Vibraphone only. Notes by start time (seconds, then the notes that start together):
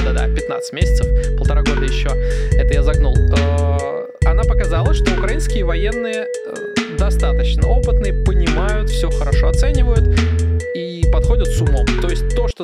Already playing: A4
0.39 B4
0.81 B4
1.24 A4
1.45 G#4
1.66 F#4
1.88 A4
2.09 B4
2.30 A4
2.51 B4
2.94 A4
3.15 G#4
3.37 A4
3.79 B4
4.22 B4
4.64 A4
4.86 G#4
5.07 F#4
5.28 A4
5.50 B4
5.71 G#4
5.92 B4
6.35 A4
6.56 G#4
6.77 A4
7.20 B4
7.62 B4
8.05 A4
8.26 G#4
8.47 F#4
8.68 A4
8.90 B4
9.11 A4
9.32 B4
9.75 A4
9.96 G#4
10.17 A4
10.60 B4
11.03 B4
11.45 A4
11.66 G#4
11.88 F#4
12.09 A4
12.30 B4